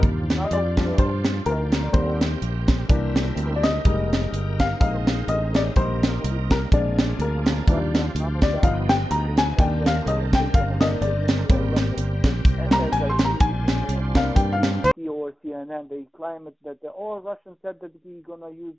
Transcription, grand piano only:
0.44 D#5
0.53 D5
0.77 F3 G3 D4
0.99 C5
1.46 A#4
1.92 G3 A#3 C4 C5
2.88 E3 A#3 D4
3.56 D5
3.63 D#5
3.85 G3 G#3 A#3 D#4
4.60 F5
4.80 G#3 C4 D#4 F5
5.29 D#5
5.56 D5
5.76 G3 A#3 D#4 C5
6.52 A#4
6.73 G#3 C4 D4 D5
7.22 A#4
7.67 F3 G3 D4
8.43 D5
8.62 F3 B3 D#4 F5
8.89 G5
9.11 A#5
9.38 G#5
9.59 D#3 A#3 D4 G5
9.87 F5
10.08 D#5
10.35 G5
10.55 F5
10.81 D#3 A#3 D4 D#5
11.02 D5
11.49 G3 A#3 C4
12.71 G3 A#3 C4 A#5
12.92 G#5
13.10 C6
13.25 A#5
13.41 G#5
14.15 G3 A#3 C4 D4 F5
14.36 G5
14.53 F5

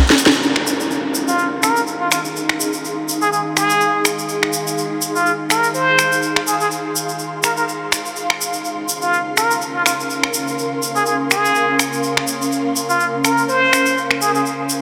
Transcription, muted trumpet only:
1.28 F4
1.63 A#4
2.01 F4
2.12 F4
3.22 G#4
3.33 G#4
3.57 G#4
5.15 F4
5.50 A#4
5.74 C5
6.47 G#4
6.61 G#4
7.44 A#4
7.57 A#4
9.03 F4
9.37 A#4
9.75 F4
9.86 F4
10.96 G#4
11.07 G#4
11.31 G#4
12.90 F4
13.25 A#4
13.49 C5
14.21 G#4
14.35 G#4

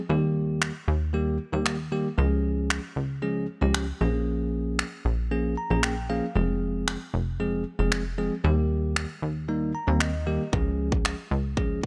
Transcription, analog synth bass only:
0.10 D#2
0.88 D#2
1.53 D#2
2.18 C#2
2.96 C#2
3.62 C#2
4.01 A#1
5.05 A#1
5.70 A#1
6.36 F1
7.14 F1
7.79 F1
8.44 D#2
9.22 D#2
9.88 D#2
10.53 C#2
11.31 C#2

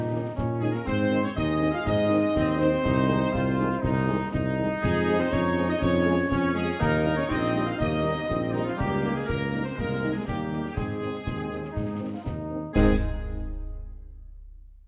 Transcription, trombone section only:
Already playing: D#4
0.37 C#4
0.85 C4
1.37 G#3
2.35 C4
2.85 D#4
3.33 F4
3.82 D#4
4.32 D#4
6.32 C#4
6.79 D#4
7.29 C4
7.80 A#3
8.27 C4
8.76 A#3
9.77 G#3
10.25 A#3
10.76 C4
11.25 C4
11.62 C#4
11.72 D#4
12.13 F4
12.24 D#4
12.74 G#3 C4

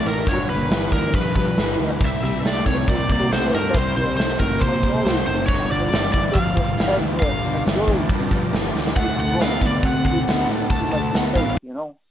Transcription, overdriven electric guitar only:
0.07 C3 A3
0.29 G2 D3
0.50 G2 D3
0.72 G2 E3
0.94 G2 E3
1.16 G2 F3
1.39 G2 F3
1.59 G2 E3
1.81 G2 E3
2.02 C3 G3
2.24 C3 G3
2.45 C3 A3
2.67 C3 A3
2.88 C3 A#3
3.10 C3 A#3
3.32 C3 A3
3.54 C3 A3
3.75 C3 G3
3.96 C3 G3
4.19 C3 A3
4.40 C3 A3
4.61 C3 A#3
4.83 C3 A#3
5.06 C3 A3
5.27 C3 A3
5.49 G2 D3
5.71 G2 D3
5.91 G2 E3
6.12 G2 E3
6.34 G2 F3
6.55 G2 F3
6.77 G2 E3
6.99 G2 E3
7.21 G2 D3
7.43 G2 D3
7.66 G2 E3
7.88 G2 E3
8.09 G2 F3
8.32 G2 F3
8.53 G2 E3
8.75 G2 E3
8.98 D3 A3
9.18 D3 A3
9.40 D3 B3
9.62 D3 B3
9.83 D3 C4
10.04 D3 C4
10.27 D3 B3
10.49 D3 B3
10.70 D3 A3
10.92 D3 A3
11.14 D3 B3
11.36 D3 B3

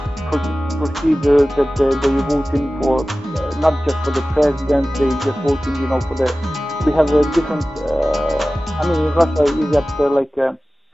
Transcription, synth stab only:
Already playing: F#3 B3 D#4
0.42 F#3 B3 D#4
0.68 F#3 B3 D#4
2.54 F#3 B3 D#4
2.79 F#3 B3
2.83 D#4
4.67 F#3 B3 D#4
4.93 F#3 B3 D#4
6.79 F#3 B3 D#4
7.05 F#3 B3
7.10 D#4
9.18 F#3 B3 D#4

